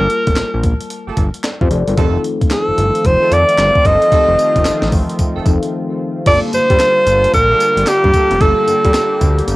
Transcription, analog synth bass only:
0, 0, Header, 1, 2, 480
1, 0, Start_track
1, 0, Key_signature, -2, "minor"
1, 0, Tempo, 535714
1, 1770, Time_signature, 4, 2, 24, 8
1, 8564, End_track
2, 0, Start_track
2, 0, Title_t, "Analog synth bass"
2, 0, Program_c, 0, 38
2, 2, Note_on_c, 0, 31, 99
2, 69, Note_off_c, 0, 31, 0
2, 243, Note_on_c, 0, 29, 91
2, 310, Note_off_c, 0, 29, 0
2, 330, Note_on_c, 0, 34, 52
2, 391, Note_off_c, 0, 34, 0
2, 483, Note_on_c, 0, 34, 87
2, 666, Note_off_c, 0, 34, 0
2, 961, Note_on_c, 0, 31, 46
2, 997, Note_off_c, 0, 31, 0
2, 1049, Note_on_c, 0, 31, 94
2, 1166, Note_off_c, 0, 31, 0
2, 1444, Note_on_c, 0, 41, 96
2, 1511, Note_off_c, 0, 41, 0
2, 1528, Note_on_c, 0, 29, 89
2, 1645, Note_off_c, 0, 29, 0
2, 1681, Note_on_c, 0, 31, 83
2, 1749, Note_off_c, 0, 31, 0
2, 1770, Note_on_c, 0, 29, 112
2, 1953, Note_off_c, 0, 29, 0
2, 2163, Note_on_c, 0, 31, 48
2, 2198, Note_off_c, 0, 31, 0
2, 2402, Note_on_c, 0, 31, 50
2, 2438, Note_off_c, 0, 31, 0
2, 2489, Note_on_c, 0, 31, 88
2, 2605, Note_off_c, 0, 31, 0
2, 2731, Note_on_c, 0, 29, 93
2, 2847, Note_off_c, 0, 29, 0
2, 2969, Note_on_c, 0, 41, 108
2, 3086, Note_off_c, 0, 41, 0
2, 3208, Note_on_c, 0, 31, 91
2, 3325, Note_off_c, 0, 31, 0
2, 3449, Note_on_c, 0, 31, 89
2, 3566, Note_off_c, 0, 31, 0
2, 3839, Note_on_c, 0, 29, 96
2, 3908, Note_off_c, 0, 29, 0
2, 4084, Note_on_c, 0, 29, 92
2, 4151, Note_off_c, 0, 29, 0
2, 4169, Note_on_c, 0, 33, 50
2, 4230, Note_off_c, 0, 33, 0
2, 4321, Note_on_c, 0, 33, 90
2, 4505, Note_off_c, 0, 33, 0
2, 4804, Note_on_c, 0, 29, 49
2, 4839, Note_off_c, 0, 29, 0
2, 4890, Note_on_c, 0, 29, 100
2, 5006, Note_off_c, 0, 29, 0
2, 5612, Note_on_c, 0, 31, 109
2, 5727, Note_off_c, 0, 31, 0
2, 5852, Note_on_c, 0, 43, 53
2, 5912, Note_off_c, 0, 43, 0
2, 6004, Note_on_c, 0, 43, 101
2, 6071, Note_off_c, 0, 43, 0
2, 6330, Note_on_c, 0, 31, 103
2, 6514, Note_off_c, 0, 31, 0
2, 6574, Note_on_c, 0, 34, 100
2, 6756, Note_off_c, 0, 34, 0
2, 6960, Note_on_c, 0, 31, 92
2, 7028, Note_off_c, 0, 31, 0
2, 7205, Note_on_c, 0, 43, 102
2, 7272, Note_off_c, 0, 43, 0
2, 7444, Note_on_c, 0, 29, 98
2, 7511, Note_off_c, 0, 29, 0
2, 7532, Note_on_c, 0, 31, 120
2, 7648, Note_off_c, 0, 31, 0
2, 7771, Note_on_c, 0, 43, 51
2, 7832, Note_off_c, 0, 43, 0
2, 7926, Note_on_c, 0, 43, 99
2, 7992, Note_off_c, 0, 43, 0
2, 8254, Note_on_c, 0, 38, 90
2, 8436, Note_off_c, 0, 38, 0
2, 8491, Note_on_c, 0, 31, 94
2, 8564, Note_off_c, 0, 31, 0
2, 8564, End_track
0, 0, End_of_file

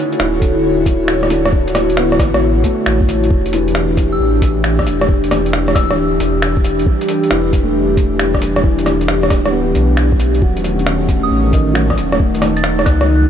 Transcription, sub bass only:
0, 0, Header, 1, 2, 480
1, 0, Start_track
1, 0, Tempo, 444444
1, 1652, Time_signature, 4, 2, 24, 8
1, 14363, End_track
2, 0, Start_track
2, 0, Title_t, "Sub bass"
2, 0, Program_c, 0, 38
2, 211, Note_on_c, 0, 26, 89
2, 2362, Note_off_c, 0, 26, 0
2, 2367, Note_on_c, 0, 33, 107
2, 2840, Note_off_c, 0, 33, 0
2, 3089, Note_on_c, 0, 33, 81
2, 3318, Note_off_c, 0, 33, 0
2, 3328, Note_on_c, 0, 33, 91
2, 3558, Note_off_c, 0, 33, 0
2, 3572, Note_on_c, 0, 28, 99
2, 4522, Note_off_c, 0, 28, 0
2, 4535, Note_on_c, 0, 33, 86
2, 5244, Note_off_c, 0, 33, 0
2, 5259, Note_on_c, 0, 28, 96
2, 6206, Note_off_c, 0, 28, 0
2, 6214, Note_on_c, 0, 26, 106
2, 6683, Note_off_c, 0, 26, 0
2, 6694, Note_on_c, 0, 28, 105
2, 7163, Note_off_c, 0, 28, 0
2, 7175, Note_on_c, 0, 28, 94
2, 7401, Note_off_c, 0, 28, 0
2, 7894, Note_on_c, 0, 28, 91
2, 10043, Note_off_c, 0, 28, 0
2, 10053, Note_on_c, 0, 26, 103
2, 10522, Note_off_c, 0, 26, 0
2, 10536, Note_on_c, 0, 35, 95
2, 11244, Note_off_c, 0, 35, 0
2, 11256, Note_on_c, 0, 27, 100
2, 12204, Note_off_c, 0, 27, 0
2, 12214, Note_on_c, 0, 33, 89
2, 12923, Note_off_c, 0, 33, 0
2, 12939, Note_on_c, 0, 27, 99
2, 13886, Note_off_c, 0, 27, 0
2, 13895, Note_on_c, 0, 37, 104
2, 14363, Note_off_c, 0, 37, 0
2, 14363, End_track
0, 0, End_of_file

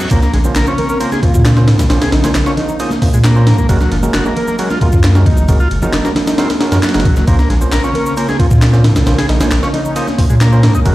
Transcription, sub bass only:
0, 0, Header, 1, 2, 480
1, 0, Start_track
1, 0, Key_signature, -5, "minor"
1, 0, Tempo, 447761
1, 118, Time_signature, 4, 2, 24, 8
1, 11735, End_track
2, 0, Start_track
2, 0, Title_t, "Sub bass"
2, 0, Program_c, 0, 38
2, 116, Note_on_c, 0, 34, 102
2, 200, Note_off_c, 0, 34, 0
2, 356, Note_on_c, 0, 34, 95
2, 521, Note_off_c, 0, 34, 0
2, 593, Note_on_c, 0, 34, 86
2, 678, Note_off_c, 0, 34, 0
2, 1441, Note_on_c, 0, 46, 96
2, 1792, Note_on_c, 0, 44, 91
2, 1809, Note_off_c, 0, 46, 0
2, 1915, Note_on_c, 0, 34, 82
2, 1931, Note_off_c, 0, 44, 0
2, 1997, Note_off_c, 0, 34, 0
2, 2031, Note_on_c, 0, 34, 99
2, 2118, Note_off_c, 0, 34, 0
2, 2275, Note_on_c, 0, 34, 98
2, 2396, Note_off_c, 0, 34, 0
2, 2403, Note_on_c, 0, 34, 45
2, 2495, Note_off_c, 0, 34, 0
2, 2516, Note_on_c, 0, 34, 88
2, 2600, Note_off_c, 0, 34, 0
2, 3363, Note_on_c, 0, 46, 91
2, 3718, Note_on_c, 0, 44, 90
2, 3734, Note_off_c, 0, 46, 0
2, 3838, Note_on_c, 0, 34, 82
2, 3854, Note_off_c, 0, 44, 0
2, 3918, Note_off_c, 0, 34, 0
2, 3957, Note_on_c, 0, 30, 98
2, 4040, Note_off_c, 0, 30, 0
2, 4198, Note_on_c, 0, 30, 100
2, 4362, Note_off_c, 0, 30, 0
2, 4436, Note_on_c, 0, 30, 91
2, 4520, Note_off_c, 0, 30, 0
2, 5282, Note_on_c, 0, 42, 94
2, 5641, Note_on_c, 0, 37, 93
2, 5657, Note_off_c, 0, 42, 0
2, 5763, Note_on_c, 0, 30, 82
2, 5779, Note_off_c, 0, 37, 0
2, 5841, Note_off_c, 0, 30, 0
2, 5879, Note_on_c, 0, 30, 102
2, 5961, Note_off_c, 0, 30, 0
2, 6118, Note_on_c, 0, 30, 96
2, 6231, Note_off_c, 0, 30, 0
2, 6238, Note_on_c, 0, 30, 45
2, 6333, Note_off_c, 0, 30, 0
2, 6355, Note_on_c, 0, 30, 91
2, 6439, Note_off_c, 0, 30, 0
2, 7200, Note_on_c, 0, 42, 93
2, 7279, Note_off_c, 0, 42, 0
2, 7444, Note_on_c, 0, 30, 100
2, 7560, Note_on_c, 0, 34, 88
2, 7576, Note_off_c, 0, 30, 0
2, 7642, Note_off_c, 0, 34, 0
2, 7680, Note_on_c, 0, 30, 103
2, 7759, Note_off_c, 0, 30, 0
2, 7800, Note_on_c, 0, 34, 104
2, 7882, Note_off_c, 0, 34, 0
2, 8033, Note_on_c, 0, 34, 98
2, 8199, Note_off_c, 0, 34, 0
2, 8276, Note_on_c, 0, 34, 87
2, 8360, Note_off_c, 0, 34, 0
2, 9122, Note_on_c, 0, 46, 92
2, 9479, Note_on_c, 0, 44, 94
2, 9495, Note_off_c, 0, 46, 0
2, 9596, Note_on_c, 0, 34, 83
2, 9612, Note_off_c, 0, 44, 0
2, 9677, Note_off_c, 0, 34, 0
2, 9715, Note_on_c, 0, 34, 101
2, 9799, Note_off_c, 0, 34, 0
2, 9957, Note_on_c, 0, 34, 95
2, 10072, Note_off_c, 0, 34, 0
2, 10079, Note_on_c, 0, 34, 46
2, 10173, Note_off_c, 0, 34, 0
2, 10199, Note_on_c, 0, 34, 88
2, 10281, Note_off_c, 0, 34, 0
2, 11042, Note_on_c, 0, 46, 93
2, 11398, Note_on_c, 0, 44, 93
2, 11414, Note_off_c, 0, 46, 0
2, 11521, Note_on_c, 0, 34, 83
2, 11537, Note_off_c, 0, 44, 0
2, 11600, Note_off_c, 0, 34, 0
2, 11636, Note_on_c, 0, 30, 98
2, 11720, Note_off_c, 0, 30, 0
2, 11735, End_track
0, 0, End_of_file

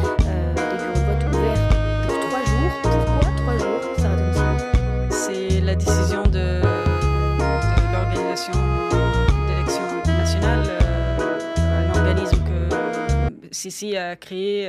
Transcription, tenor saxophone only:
0, 0, Header, 1, 2, 480
1, 0, Start_track
1, 0, Tempo, 759494
1, 598, Time_signature, 4, 2, 24, 8
1, 8399, End_track
2, 0, Start_track
2, 0, Title_t, "Tenor saxophone"
2, 0, Program_c, 0, 66
2, 359, Note_on_c, 0, 58, 94
2, 804, Note_on_c, 0, 62, 81
2, 813, Note_off_c, 0, 58, 0
2, 842, Note_on_c, 0, 63, 103
2, 852, Note_off_c, 0, 62, 0
2, 1325, Note_on_c, 0, 61, 97
2, 1335, Note_off_c, 0, 63, 0
2, 1803, Note_on_c, 0, 63, 84
2, 1813, Note_off_c, 0, 61, 0
2, 2045, Note_on_c, 0, 61, 91
2, 2055, Note_off_c, 0, 63, 0
2, 2279, Note_on_c, 0, 60, 86
2, 2288, Note_off_c, 0, 61, 0
2, 2515, Note_off_c, 0, 60, 0
2, 2531, Note_on_c, 0, 59, 81
2, 3455, Note_off_c, 0, 59, 0
2, 4204, Note_on_c, 0, 68, 96
2, 4683, Note_on_c, 0, 65, 98
2, 4692, Note_off_c, 0, 68, 0
2, 5156, Note_off_c, 0, 65, 0
2, 5167, Note_on_c, 0, 65, 82
2, 5399, Note_on_c, 0, 68, 93
2, 5408, Note_off_c, 0, 65, 0
2, 5646, Note_on_c, 0, 70, 99
2, 5656, Note_off_c, 0, 68, 0
2, 5882, Note_on_c, 0, 68, 102
2, 5892, Note_off_c, 0, 70, 0
2, 6120, Note_on_c, 0, 65, 89
2, 6130, Note_off_c, 0, 68, 0
2, 6356, Note_off_c, 0, 65, 0
2, 6362, Note_on_c, 0, 64, 94
2, 6580, Note_off_c, 0, 64, 0
2, 6603, Note_on_c, 0, 63, 83
2, 6840, Note_on_c, 0, 64, 93
2, 6849, Note_off_c, 0, 63, 0
2, 7073, Note_off_c, 0, 64, 0
2, 7077, Note_on_c, 0, 64, 91
2, 7853, Note_off_c, 0, 64, 0
2, 8039, Note_on_c, 0, 58, 87
2, 8399, Note_off_c, 0, 58, 0
2, 8399, End_track
0, 0, End_of_file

